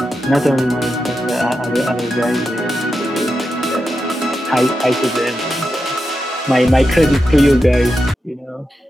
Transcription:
Already playing: riser
0.00 F#3 B3 D#4 F#4
0.11 kick, snare, closed hi-hat
0.23 B3 D#4 F#4 D#5 G#5 G#6, closed hi-hat
0.34 F#3 B3 D#4 F#4, open hi-hat, high woodblock
0.47 closed hi-hat
0.58 B3 D#4 F#4 D#5 F#5 F#6, kick, closed hi-hat
0.70 F#3 B3 D#4 G#4, closed hi-hat
0.82 B3 D#4 F#4 D#5 F#5 F#6, snare, open hi-hat
0.94 closed hi-hat
1.05 F#3 B3 D#4 F#4 D#5 F#5 F#6, kick, snare, closed hi-hat
1.17 closed hi-hat
1.29 open hi-hat
1.40 F#3 B3 D#4 F#4 B4 D#5 F#5 F#6, closed hi-hat
1.52 kick, closed hi-hat
1.64 closed hi-hat
1.75 B3 D#4 F#4 D#5 F#5 F#6, snare, open hi-hat
1.87 F#3 B3 D#4 F#4, closed hi-hat, high woodblock
1.99 kick, snare, closed hi-hat
2.11 B3 D#4 F#4 D#5 G#5 G#6, closed hi-hat
2.22 F#3 B3 D#4 F#4, open hi-hat, high woodblock
2.34 snare, closed hi-hat
2.46 B3 D#4 F#4 D#5 F#5 F#6, kick, closed hi-hat
2.57 F#3 B3 D#4 G#4, closed hi-hat
2.69 B3 D#4 F#4 D#5 F#5 F#6, snare, open hi-hat
2.81 closed hi-hat
2.92 G#3 B3 C#4 E4 G#4 C#5 E5 E6, kick, snare, closed hi-hat
3.05 closed hi-hat
3.16 snare, open hi-hat
3.27 G#3 B3 C#4 E4 G#4 C#5 E5 E6, closed hi-hat
3.40 kick, snare, closed hi-hat
3.51 closed hi-hat
3.63 B3 E4 G#4 C#5 E5 E6, snare, open hi-hat
3.74 G#3 B3 C#4 E4, closed hi-hat, high woodblock
3.86 G#3 B3 C#4 E4 G#4 C#5 E5 E6, kick, snare, closed hi-hat
3.98 closed hi-hat
4.10 snare, open hi-hat, high woodblock
4.21 G#3 B3 C#4 E4 G#4 C#5 E5 E6, closed hi-hat
4.33 kick, snare, closed hi-hat
4.45 closed hi-hat
4.57 B3 E4 G#4 C#5 E5 E6, snare, open hi-hat
4.68 G#3 B3 C#4 E4, closed hi-hat
4.80 G#3 B3 C#4 E4 G#4 C#5 E5 E6, kick, snare, closed hi-hat
4.92 snare, closed hi-hat
5.04 snare, open hi-hat
5.15 G#3 B3 C#4 E4 G#4 C#5 E5 E6, snare, closed hi-hat
5.26 G#3 B3 C#4 E4 C#5 E5 E6, kick, snare, closed hi-hat
5.39 snare, closed hi-hat
5.51 snare, open hi-hat
5.62 G#3 B3 C#4 E4 G#4 C#5 E5 E6, snare, high woodblock
5.73 G#3 B3 C#4 E4 G#4 C#5 E5 E6, kick, snare, closed hi-hat
5.86 snare, closed hi-hat
5.97 G#3 B3 C#4 E4 G#4 C#5 E5 E6, snare, open hi-hat, high woodblock
6.09 snare, closed hi-hat
6.21 B3 E4 G#4 C#5 E5, high tom
6.33 high tom
6.44 B3 E4 G#4 C#5 E5
6.56 mid tom
6.68 B1 B3 D#4 F#4 F#5 F#6, kick, closed hi-hat, crash, ride, impact, shaker
6.80 closed hi-hat
6.91 open hi-hat, shaker
7.03 B1 B3 D#4 F#4 D#5 F#5 F#6, closed hi-hat, shaker
7.15 kick, clap, closed hi-hat, ride, shaker
7.27 closed hi-hat, high woodblock
7.38 B1 B3 D#4 F#4 D#5 F#5 F#6, open hi-hat, shaker
7.50 closed hi-hat, shaker
7.62 kick, closed hi-hat, ride, shaker
7.73 B1 B3 D#4 F#4 D#5 G#5 G#6, closed hi-hat
7.85 open hi-hat, shaker
7.97 B1 B3 D#4 F#4 D#5 F#5 F#6, closed hi-hat, shaker
8.08 kick, clap, closed hi-hat, ride, high woodblock, shaker

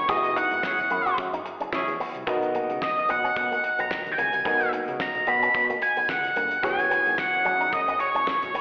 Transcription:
0.08 F#1 B3 E4 F#4 G#4 D#5, kick, closed hi-hat
0.16 E5
0.24 muted clean electric guitar stroke, closed hi-hat
0.36 D#4 F#5, closed hi-hat
0.51 G#1, closed hi-hat
0.63 C#4 E4 G#4 F#5, muted clean electric guitar stroke, kick, snare
0.78 F#1, closed hi-hat
0.90 F#2 E4, closed hi-hat
1.06 F#4, closed hi-hat
1.18 F#2, kick, closed hi-hat
1.33 D#4, closed hi-hat
1.46 muted clean electric guitar stroke, closed hi-hat
1.60 F#1 C#4, closed hi-hat
1.73 F#2 C#4 E4 G#4, kick, snare
1.88 E2, closed hi-hat
2.00 B3, open hi-hat
2.15 C2, closed hi-hat
2.27 B1 B3 D#4 F#4 A#4 D#5, kick, closed hi-hat
2.42 muted clean electric guitar stroke, closed hi-hat
2.55 A#3, closed hi-hat
2.70 C#2, closed hi-hat
2.82 D#5, muted clean electric guitar stroke, kick, snare
2.97 B1, closed hi-hat
3.09 B2 B3 F#5, closed hi-hat
3.24 C#4, closed hi-hat
3.36 B2 F#5, kick, closed hi-hat
3.52 A#3, closed hi-hat
3.64 muted clean electric guitar stroke, closed hi-hat
3.79 B1 B3 A#5, closed hi-hat
3.91 kick, snare
4.06 D#2, closed hi-hat
4.12 G5
4.18 C#2 A#3 G#5, closed hi-hat
4.33 C2, closed hi-hat
4.45 B1 B3 D#4 F#4 A#4 D#5, kick, closed hi-hat
4.61 muted clean electric guitar stroke, closed hi-hat
4.73 A#3, closed hi-hat
4.88 C#2, closed hi-hat
5.00 A#5, muted clean electric guitar stroke, kick, snare
5.15 B1, closed hi-hat
5.27 B2 B3 B5, closed hi-hat
5.43 C#4, closed hi-hat
5.54 B2 B5, kick, closed hi-hat
5.70 A#3, closed hi-hat
5.82 G#5, muted clean electric guitar stroke, closed hi-hat
5.97 B1 B3, closed hi-hat
6.09 C#2 F#5, kick, snare
6.24 closed hi-hat
6.36 G1 A#3, closed hi-hat
6.51 closed hi-hat
6.63 F#1 B3 E4 F#4 G#4 C#5 G#5, kick, closed hi-hat
6.79 muted clean electric guitar stroke, closed hi-hat
6.91 B3, closed hi-hat
7.06 G#1, closed hi-hat
7.18 F#5, muted clean electric guitar stroke, kick, snare
7.33 F#1, closed hi-hat
7.45 F#2 C#4, closed hi-hat
7.61 D#4, closed hi-hat
7.72 F#2 D#5, kick, closed hi-hat
7.88 B3, closed hi-hat
8.00 C#5, muted clean electric guitar stroke, closed hi-hat
8.15 F#1 C#4, closed hi-hat
8.27 kick, snare
8.42 B1, closed hi-hat
8.54 G#1 B3, closed hi-hat

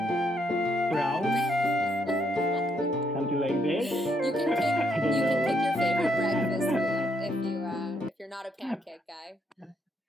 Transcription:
Already playing: G5
0.08 F3 A3 C4 F4
0.37 F5
0.49 A3 C4 F4
0.65 C3
0.93 A3 C4 F4 A5
1.22 C3 C4 D4 G4 G5
1.49 F5
1.63 C4 D4 G4
1.80 G2
2.06 C4 D4 G4 E5
2.20 F5
2.36 F3 C4 D4 A4
2.77 C4 D4 A4
2.93 C3
3.20 C4 D4 A4
3.48 G3 D4 F4 A#4
3.90 D4 F4 A#4
4.05 D3 D5
4.20 C5
4.33 D4 F4 A#4 D5
4.47 F5
4.62 A2 A3 C#4 E4
4.91 E5
5.02 A3 C#4 E4
5.17 E3
5.46 A3 C#4 E4 G5
5.74 B2 G3 D4 F4 F5
6.03 E5
6.16 G3 D4 F4
6.31 B2
6.58 G3 D4 F4 D5
6.73 E5
6.87 C3 G3 C4 E4
7.29 G3 C4 E4
7.44 G3
7.72 G3 C4 E4
8.00 C3 G3 C4 E4

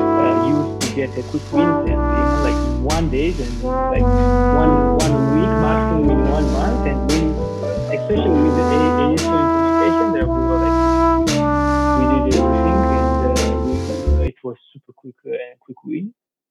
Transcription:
Already playing: G1 A3 D4 E4 F#4 B4 D5
0.81 brush sweep, snare, hi-hat pedal
1.52 D4 E4 G4
1.86 B1 D4, brush sweep
2.90 F1, brush sweep, snare, hi-hat pedal
3.62 C4
3.95 F#1 B3, brush sweep
4.63 A3 C#4 E4
4.69 G#4
4.99 C2, brush sweep, snare, hi-hat pedal
5.04 A3
5.99 A3 D4
6.04 B1 G3 D#4, brush sweep
6.09 G4
7.09 A4, brush sweep, snare, hi-hat pedal
7.37 B4
7.42 G2
7.63 D5
7.77 B2
7.89 D#5
8.11 E2 A3, brush sweep
8.15 B3 D4 F#4 G4
9.17 E4, brush sweep, snare, hi-hat pedal
10.21 B1, brush sweep
10.25 E4
11.27 C2 D4, brush sweep, snare, hi-hat pedal
12.30 D2 A3 C4 E4 F4, brush sweep, snare
13.36 A4, brush sweep, snare, hi-hat pedal
13.72 F2
13.89 C5
14.06 D2

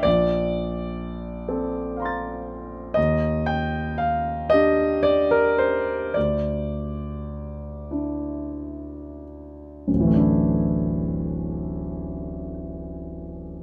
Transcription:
0.03 A#1 D5
1.48 C4 A4
1.97 F5 A#5
2.02 C6 A6
2.94 D#2 D#5
3.46 G5
3.98 F5
4.50 D4 G4 D#5
5.03 D5
5.31 A#4
5.58 C5
6.14 D2 D5
7.91 D4 E4
9.88 D1
9.94 A1
10.00 E3
10.07 A3
10.14 D4
10.20 E4

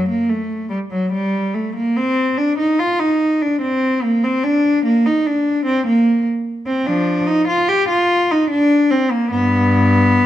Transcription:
0.09 A#3
0.29 A3
0.70 G3
0.91 F#3
1.12 G3
1.54 A3
1.75 A#3
1.97 C4
2.37 D4
2.58 D#4
2.79 F4
2.99 D#4
3.41 D4
3.61 C4
4.03 A#3
4.24 C4
4.43 D4
4.85 A#3
5.06 D#4
5.26 D4
5.65 C4
5.86 A#3
6.66 C4
6.86 F3 D4
7.27 D#4
7.48 F4
7.69 G4
7.88 F4
8.31 D#4
8.50 D4
8.91 C4
9.11 A#3
9.31 G2 B3

